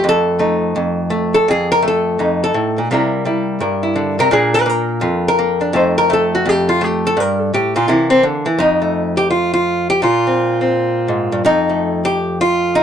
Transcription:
hollow-body jazz guitar
Already playing: A3 C4
0.04 F2
0.09 A4
0.39 A3 D#4
0.76 F2
1.10 A3
1.34 A4
1.48 F2 G#4
1.72 A#4
1.82 A3
1.88 A4
2.19 F2 D#4
2.44 A4
2.54 A2
2.78 A#2
2.91 C3 G3 A#3 E4 A#4
3.25 G3 E4
3.60 G2 A#4
3.83 E4
3.96 D3
4.19 C3 A#4
4.31 A#2 A#3 D4 G#4
4.54 B4
4.66 A#3 A#4
5.01 F2 F4
5.28 A#4
5.39 A#3
5.61 D4
5.73 F2 A3 D#4 C5
5.98 A#4
6.10 A3 A4
6.35 F#4
6.46 F2 G4
6.69 F4
6.81 A3 G4
7.07 A4
7.17 G2 A#4
7.40 A4
7.54 A2 G4
7.76 A#2 F4
7.88 C3 E3 A#3 E4
8.10 C4
8.23 D3
8.46 E3
8.59 F2 D#4
8.82 A3
9.17 G4
9.30 F4
9.54 F4
9.90 G4
10.02 A#2 F4
10.27 C4
10.61 C4
11.08 G#2
11.32 G2
11.45 F2 D#4
11.69 A3
12.05 G4
12.41 F4
12.75 D#4

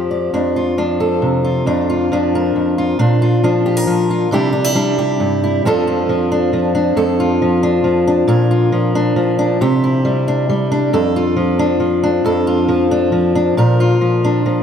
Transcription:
steel-string acoustic guitar
Already playing: F2 F3 G4 C5
0.11 D5
0.34 F2 D4
0.56 F4
0.78 F3 D4
1.00 A4
1.22 C3
1.44 F4
1.66 F2 D4
1.90 F4
2.12 F3 D4
2.35 A#4
2.56 F2
2.78 F4
2.99 A#2 D4
3.22 F4
3.44 F3 D4
3.66 G4
3.77 A#4
3.87 F3
4.11 F4
4.31 C3 G3 D4 E4 G4
4.53 D4
4.64 E4
4.75 G3 D4
4.99 G4
5.20 G2
5.44 E4
5.65 F2 F3 D4 F4 A4
5.87 F4
6.09 F3
6.32 D4
6.53 F3
6.75 D4
6.97 F2 A4
7.20 F4
7.42 F3
7.63 D4
7.84 F3
8.07 D4
8.28 A#2 A#4
8.51 F4
8.72 F3
8.95 D4
9.16 F3
9.39 D4
9.61 C3 G4
9.84 E4
10.05 G3
10.28 D4
10.49 G3
10.72 D4
10.93 F2 A4
11.16 F4
11.36 F3
11.59 D4
11.80 F3
12.03 D4
12.25 F2 A4
12.47 F4
12.69 F3
12.91 D4
13.12 F3
13.35 D4
13.57 A#2 A#4
13.80 F4
14.01 F3
14.24 D4
14.46 F3

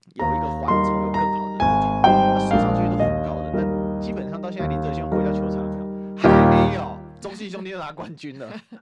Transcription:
grand piano
0.19 D#2 A#5
0.68 G3 D#4 A#4 C6
1.14 A#5
1.60 G#1 G#5
2.04 G3 D#4 C5 G5
2.51 A#1 G#3 D4 A#4 F5
3.00 D#2 D#5
3.53 G3 D#4 A#4
4.59 D#2
5.12 G3 D#4 A#4
6.24 D#2 A#2 G3 A#3 D#4 G4

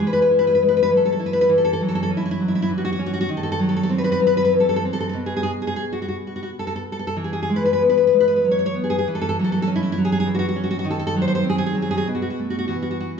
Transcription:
nylon-string guitar
Already playing: E3
0.00 G#3
0.07 B4
0.13 B4
0.22 B4
0.31 E4
0.39 B4
0.47 B4
0.55 B4
0.62 G#3
0.68 B4
0.77 B4
0.83 B4
0.91 F#3
0.97 A4
1.05 A4
1.12 A4
1.20 E4
1.26 B4
1.33 B4
1.41 B4
1.49 E3
1.58 A4
1.65 A4
1.73 A4
1.81 F#3
1.89 A4
1.95 A4
2.03 A4
2.10 C#4
2.17 E4
2.26 E4
2.31 E4
2.40 F#3
2.48 E4
2.55 E4
2.62 E4
2.69 E3
2.78 F#4
2.85 F#4
2.92 F#4
2.99 C#4
3.06 F#4
3.14 F#4
3.21 F#4
3.29 D#3
3.37 A4
3.43 A4
3.52 A4
3.59 F#3
3.69 A4
3.76 A4
3.83 A4
3.89 C4
3.98 B4
4.04 B4
4.12 B4
4.20 F#3
4.27 B4
4.37 B4
4.45 B4
4.53 E3
4.60 A4
4.69 A4
4.76 A4
4.85 C4
4.93 A4
5.00 A4
5.09 A4
5.13 B2
5.26 G#4
5.36 G#4
5.43 G#4
5.62 G#4
5.67 G#4
5.76 G#4
5.93 F#4
6.02 F#4
6.08 F#4
6.27 F#4
6.36 F#4
6.43 F#4
6.59 A4
6.67 A4
6.76 A4
6.92 A4
6.99 A4
7.07 A4
7.17 E3
7.24 G#4
7.33 G#4
7.43 G#4
7.50 G#3
7.56 B4
7.65 B4
7.73 B4
7.82 B3
7.89 B4
7.97 B4
8.07 B4
8.13 G#3
8.20 B4
8.28 B4
8.36 B4
8.45 F#3
8.51 C#5
8.59 C#5
8.66 C#5
8.75 B3
8.84 G#4
8.90 G#4
8.98 G#4
9.08 E3
9.15 A4
9.21 A4
9.29 A4
9.39 F#3
9.44 A4
9.52 A4
9.62 A4
9.67 C#4
9.76 E4
9.83 E4
9.92 E4
9.98 F#3
10.05 G#4
10.12 G#4
10.20 G#4
10.26 E3
10.35 F#4
10.39 F#4
10.49 F#4
10.56 C#4
10.64 F#4
10.71 F#4
10.79 F#4
10.84 D#3
10.91 A4
10.99 A4
11.07 A4
11.15 F#3
11.22 C5
11.28 C5
11.35 C5
11.44 C4
11.50 G#4
11.58 G#4
11.66 G#4
11.75 F#3
11.82 G#4
11.91 G#4
11.97 G#4
12.07 B2
12.15 F#4
12.22 F#4
12.30 F#4
12.40 A3
12.50 F#4
12.59 F#4
12.68 E3 F#4
12.82 F#4
12.91 F#4
13.00 F#4

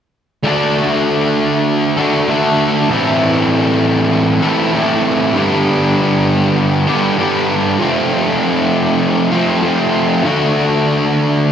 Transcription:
distorted electric guitar
0.44 D3 A3 D4 F#4 A4
1.97 D3 A3 D4 F#4 A4
2.28 D3 A3 D4 F#4 A4
2.88 A2 E3 A3 C4 E4 A4
4.42 A2 E3 A3 C4 E4 A4
4.73 A2 E3 A3 C4 E4 A4
5.34 G2 D3 G3 B3 D4
5.38 G4
6.87 G2 D3 G3 B3 D4 G4
7.17 G2 D3 G3 B3 D4 G4
7.78 F3 A3 C4 F4
9.32 F3 A3 C4 F4
9.62 F3 A3 C4 F4
10.23 D3 A3 D4 F#4

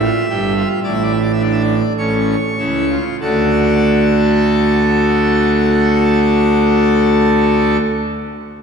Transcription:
pipe organ
Already playing: E5
0.03 F4
0.29 G1 G2 G4
0.56 F4
0.84 A1 A2 E4 D5
0.93 E5
1.03 D5
1.12 E5
1.22 D5
1.33 E5
1.39 D4 D5
1.52 E5
1.62 D5
1.98 A1 A2 C#4 C#5
2.58 C#2 C#3 E4
2.90 F4
3.21 D2 D3 A3 D4 F#4 A4

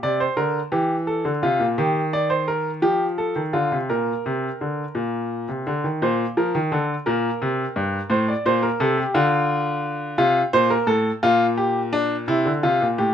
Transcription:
grand piano
0.03 C3 D5
0.20 C5
0.37 D3 A#4
0.72 E3 G4
1.07 A4
1.25 D3
1.43 C3 F4
1.60 A#2
1.78 D#3 G4
2.13 D5
2.30 C5
2.48 A#4
2.82 F3 G4
3.18 A4
3.36 D#3
3.53 D3 F4
3.72 C3
3.90 A#2 A#4
4.26 C3
4.61 D3
4.95 A#2
5.49 C3
5.67 D3
5.84 D#3
6.02 A#2 C5
6.37 F3 A#4
6.55 D#3
6.72 D3 A4
7.06 A#2 A#4
7.42 C3
7.76 G2
8.10 A2 C5
8.28 D5
8.46 A#2 C5
8.63 A#4
8.80 C3 A4
8.97 G4
9.14 D3 F4
10.18 C3 F4
10.53 A#2 C5
10.70 A#4
10.87 A2 A4
11.23 A#2 F4
11.58 G4
11.93 D4
12.28 C3 E4
12.45 D3
12.63 C3 F4
12.82 A#2
12.98 A2 G4

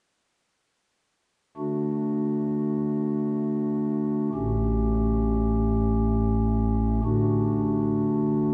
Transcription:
pipe organ
1.57 D3 A3 D4 F#4
4.34 A1 A2 A3 C#4 G4
7.04 D3 A3 D4 F#4

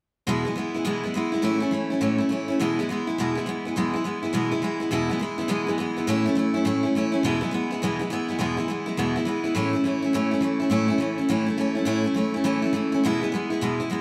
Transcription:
steel-string acoustic guitar
0.27 E2 B2 E3 G#3 B3 E4
0.45 E3 G#3 B3 E4
0.55 E3 G#3 B3 E4
0.74 E3 G#3 B3 E4
0.85 E2 B2 E3 G#3 B3 E4
1.03 E3 G#3 B3 E4
1.14 E3 G#3 B3 E4
1.32 E3 G#3 B3 E4
1.42 A2 E3 A3 C#4 E4
1.60 A3 C#4 E4
1.71 E3 A3 C#4 E4
1.90 A3 C#4 E4
2.01 A2 E3 A3 C#4 E4
2.18 A3 C#4 E4
2.29 E3 A3 C#4 E4
2.48 A3 C#4 E4
2.59 E2 B2 E3 G#3 B3 E4
2.79 E3 G#3 B3 E4
2.89 E3 G#3 B3 E4
3.07 E3 G#3 B3 E4
3.18 E2 B2 E3 G#3 B3 E4
3.35 E3 G#3 B3 E4
3.46 E3 G#3 B3 E4
3.65 E3 G#3 B3 E4
3.76 E2 B2 E3 G#3 B3 E4
3.94 E3 G#3 B3 E4
4.04 E3 G#3 B3 E4
4.23 E3 G#3 B3 E4
4.33 E2 B2 E3 G#3 B3 E4
4.51 E3 G#3 B3 E4
4.62 E3 G#3 B3 E4
4.80 E3 G#3 B3 E4
4.91 E2 B2 E3 G#3 B3 E4
5.09 E3 G#3 B3 E4
5.19 E3 G#3 B3 E4
5.38 E3 G#3 B3 E4
5.48 E2 B2 E3 G#3 B3 E4
5.67 E3 G#3 B3 E4
5.78 E3 G#3 B3 E4
5.97 E3 G#3 B3 E4
6.07 A2 E3 A3 C#4 E4
6.26 A3 C#4 E4
6.35 E3 A3 C#4 E4
6.54 A3 C#4 E4
6.65 A2 E3 A3 C#4 E4
6.83 A3 C#4 E4
6.95 E3 A3 C#4 E4
7.12 A3 C#4 E4
7.23 E2 B2 E3 G#3 B3 E4
7.41 E3 G#3 B3 E4
7.51 E3 G#3 B3 E4
7.71 E3 G#3 B3 E4
7.82 E2 B2 E3 G#3 B3 E4
7.99 E3 G#3 B3 E4
8.10 E3 G#3 B3 E4
8.28 E3 G#3 B3 E4
8.39 E2 B2 E3 G#3 B3 E4
8.57 E3 G#3 B3 E4
8.68 E3 G#3 B3 E4
8.86 E3 G#3 B3 E4
8.97 E2 B2 E3 G#3 B3 E4
9.16 E3 G#3 B3 E4
9.25 E3 G#3 B3 E4
9.44 E3 G#3 B3 E4
9.55 A2 E3 A3 C#4 E4
9.73 A3 C#4 E4
9.84 E3 A3 C#4 E4
10.02 A3 C#4 E4
10.13 A2 E3 A3 C#4 E4
10.31 A3 C#4 E4
10.41 E3 A3 C#4 E4
10.60 A3 C#4 E4
10.70 A2 E3 A3 C#4 E4
10.88 A3 C#4 E4
10.98 E3 A3 C#4 E4
11.18 A3 C#4 E4
11.29 A2 E3 A3 C#4 E4
11.46 A3 C#4 E4
11.58 E3 A3 C#4 E4
11.75 A3 C#4 E4
11.85 A2 E3 A3 C#4 E4
12.04 A3 C#4 E4
12.14 E3 A3 C#4 E4
12.34 A3 C#4 E4
12.44 A2 E3 A3 C#4 E4
12.62 A3 C#4 E4
12.73 E3 A3 C#4 E4
12.92 A3 C#4 E4
13.04 E2 B2 E3 G#3 B3 E4
13.21 E3 G#3 B3 E4
13.32 E3 G#3 B3 E4
13.50 E3 G#3 B3 E4
13.61 E2 B2 E3 G#3 B3 E4
13.80 E3 G#3 B3 E4
13.90 E3 G#3 B3 E4

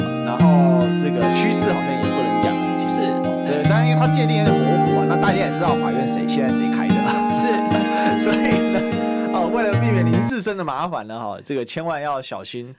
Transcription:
steel-string acoustic guitar
Already playing: C3 A#3 G4
0.00 D#4
0.39 F3
0.81 D#4
1.21 C4 D#4 G#4
1.62 G#4
2.02 C4 D#4 G#4
2.43 C4
3.24 D#4
3.64 D#3
4.05 D4
4.46 A#3 D4 G4
4.86 G4
5.27 A#3 D4 G4
5.68 A#3
6.49 D4
6.89 G#3
7.29 D#4
7.70 A#3 D#4 G#4
8.11 G#4
8.51 A#3 D#4 G#4
8.92 A#3
9.72 A#2
10.13 A#2

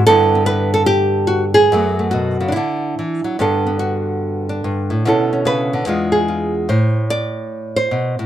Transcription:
nylon-string guitar
0.07 G2 D3 B3 E4 A4
0.35 B3
0.46 B4
0.74 A4
0.86 G4
1.27 F#4
1.54 G#4
1.72 F#2 F#3 A3 B3
1.99 A3
2.11 B2 F#4
2.40 C#3
2.48 D4 E4
2.56 D3 D4
2.99 E3
3.24 F#3
3.39 G2 D3 B3 D4 A4
3.66 B3
3.79 F#4
4.49 D4
4.64 G2
4.90 A2
5.05 B2 D3 C#4 E4 A4
5.33 C#4
5.45 C#3 B4
5.73 D3
5.86 E2 G#3 D4 F4
6.12 G#4
6.28 F4
6.69 A2 C5
7.10 D5
7.76 C5
7.91 B2
8.19 A2

